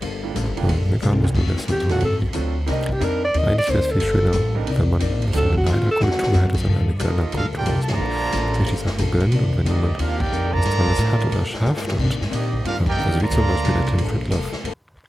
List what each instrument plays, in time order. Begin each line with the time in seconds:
0.01 upright bass G1, hollow-body jazz guitar G3 A#3 F4 A4, ride
0.23 upright piano G3 A#3 D4 F4 A4
0.35 upright bass A1, hollow-body jazz guitar G3 A#3 F4 A4, hi-hat pedal, ride
0.46 upright bass G1
0.57 upright bass F1, upright piano G3 A#3 D4 F4 G4, ride
0.68 upright bass A#1, hollow-body jazz guitar G3 A#3 F4 A4, ride
1.02 upright bass C2, hollow-body jazz guitar G3 A#3 F4 A4, hi-hat pedal
1.13 high tom
1.24 floor tom
1.35 upright bass D2, hollow-body jazz guitar D3 C4 F4 F#4, kick, crash
1.46 snare
1.57 muted upright bass stroke, snare
1.67 upright bass F2, hollow-body jazz guitar D3 C4 F4 F#4, hi-hat pedal, ride
1.71 alto saxophone G4
1.79 snare
1.89 upright piano F#3 C4 D4 F4 A4, alto saxophone F#4, snare, ride
2.00 upright bass F#2, hollow-body jazz guitar D3 C4 F4 F#4, ride
2.05 alto saxophone A4
2.22 kick
2.33 upright bass D2, hollow-body jazz guitar D3 C4 F4 F#4, upright piano F#3 C4 D4 F4 A4, hi-hat pedal, ride
2.66 upright bass C2, upright piano G3 C4 D4 D#4 A#4, hollow-body jazz guitar C4 D#4 A#4, snare, ride
2.70 alto saxophone D#4, hollow-body jazz guitar D5
2.89 alto saxophone G4, kick
3.00 upright bass F2, upright piano G3 C4 D4 D#4 A#4, hollow-body jazz guitar C4 D#4 A#4 D5, hi-hat pedal, ride
3.04 alto saxophone A#4
3.24 alto saxophone D5
3.34 upright bass D#2, hollow-body jazz guitar C4 D#4 A#4 D5, alto saxophone D#5, ride
3.58 alto saxophone D5
3.67 upright bass D2, hollow-body jazz guitar C4 D#4 A#4 D5, alto saxophone C5, hi-hat pedal, ride
3.91 alto saxophone A4
3.99 upright bass G1, hollow-body jazz guitar G3 A#3 F4 A4, ride
4.32 upright bass A1, hollow-body jazz guitar G3 A#3 F4 A4, hi-hat pedal, ride
4.55 upright piano G3 C4 D4 D#4 A#4, kick
4.67 upright bass C2, hollow-body jazz guitar C4 D#4 A#4, ride
4.71 hollow-body jazz guitar D5
5.00 upright bass A#1, hollow-body jazz guitar C4 D#4 A#4 D5, hi-hat pedal, ride
5.22 ride
5.33 upright bass D2, hollow-body jazz guitar D3 C4 F4, upright piano F#3 C4 D4 F4 A4, ride
5.37 hollow-body jazz guitar F#4, alto saxophone A4
5.55 alto saxophone F#4, kick
5.66 upright bass D#2, hollow-body jazz guitar D3 C4 F4 F#4, hi-hat pedal, ride
5.70 alto saxophone F4
5.89 alto saxophone A4, muted upright bass stroke
5.99 upright bass F2, hollow-body jazz guitar D3 C4 F4 F#4, alto saxophone F#4, snare
6.11 snare
6.22 muted upright bass stroke, snare
6.32 upright bass F#2, hollow-body jazz guitar D3 C4 F4 F#4, snare, hi-hat pedal
6.54 kick, crash
6.66 upright bass G2, hollow-body jazz guitar G3 A#3 F4 A4
6.98 upright bass F2, hollow-body jazz guitar G3 A#3 F4, trumpet section D5, hi-hat pedal, ride
7.03 trombone section F3 A#3 D#4, trumpet section A#3 F4 A4 D#5, hollow-body jazz guitar A4
7.21 muted upright bass stroke
7.32 upright bass D2, hollow-body jazz guitar G3 A#3 F4, trombone section A#3 D4 F4, ride
7.36 trumpet section D4 A4 A#4 F5, hollow-body jazz guitar A4
7.56 trombone section A#3 D4 G4, trumpet section F4 A#4 D5 G5
7.66 upright bass C2, hollow-body jazz guitar G3 A#3 F4 A4, hi-hat pedal, ride
7.82 trumpet section A5
7.88 trombone section D3 F3 A#3, trumpet section F4 A5, snare, ride
7.92 trumpet section D5 A#5
7.99 upright bass A#1, hollow-body jazz guitar G3 A#3 F4 A4
8.32 upright bass A1, hollow-body jazz guitar G3 A#3 F4 A4, hi-hat pedal, ride
8.54 ride
8.65 upright bass G1, hollow-body jazz guitar G3 A#3 F4 A4, ride
8.86 snare
8.98 upright bass A#1, hollow-body jazz guitar G3 A#3 F4 A4, hi-hat pedal, ride
9.20 ride
9.31 upright bass C2, hollow-body jazz guitar C3 D#3 A#3 D4, ride
9.65 upright bass D2, hollow-body jazz guitar C3 D#3 A#3 D4, trombone section G3 A#3 D#4, trumpet section A#3 G4 D5 D#5, hi-hat pedal, ride
9.98 upright bass D#2, hollow-body jazz guitar C3 D#3 A#3 D4, trumpet section D4 G4 A#4 F5, trombone section F4, ride
10.19 trombone section A#3 D#4 G4, trumpet section D#4 A#4 D5 G5, kick, crash
10.32 upright bass F2, hollow-body jazz guitar C3 D#3 A#3 D4, hi-hat pedal
10.50 trombone section D3 F3 A#4, trumpet section F4 D5 A5 A#5, kick
10.64 upright bass G2, hollow-body jazz guitar G3 A#3 F4 A4, snare, ride
10.86 kick
10.98 upright bass A2, hollow-body jazz guitar G3 A#3 F4 A4, hi-hat pedal, ride
11.20 ride
11.31 upright bass A#2, hollow-body jazz guitar G3 A#3 F4 A4, ride
11.54 muted upright bass stroke, snare
11.64 upright bass G2, hollow-body jazz guitar G3 A#3 F4 A4, hi-hat pedal
11.77 snare
11.88 snare
11.98 hollow-body jazz guitar C3 D#3 A#3 D4, upright bass C3, kick, crash
12.10 upright bass A#2
12.21 upright bass G2, snare
12.30 upright bass A#2, hollow-body jazz guitar C3 D#3 A#3 D4, trombone section G3 A#3 D#4, trumpet section A#3, hi-hat pedal, ride
12.34 trumpet section G4 D5 D#5
12.53 kick
12.64 upright bass G2, hollow-body jazz guitar C3 D#3 A#3 D4, trumpet section D4 G4 A#4 F5, trombone section F4, ride
12.86 trombone section A#3 D#4 G4, trumpet section D#4 A#4 D5 G5, kick, crash
12.97 upright bass D#2, hollow-body jazz guitar C3 D#3 A#3 D4, hi-hat pedal
13.20 trombone section D3 F3 A#3, trumpet section F4 D5 A5 A#5, ride
13.31 upright bass D2, hollow-body jazz guitar G3 A#3 F4 A4, ride
13.64 upright bass C2, hollow-body jazz guitar G3 A#3 F4 A4, hi-hat pedal, ride
13.87 ride
13.98 upright bass A#1, hollow-body jazz guitar G3 A#3 F4, ride
14.02 hollow-body jazz guitar A4
14.31 upright bass F1, hollow-body jazz guitar G3 A#3 F4, hi-hat pedal, ride
14.35 hollow-body jazz guitar A4
14.52 muted upright bass stroke, snare
14.64 upright bass G1, hollow-body jazz guitar G3 A#3 F4 A4, ride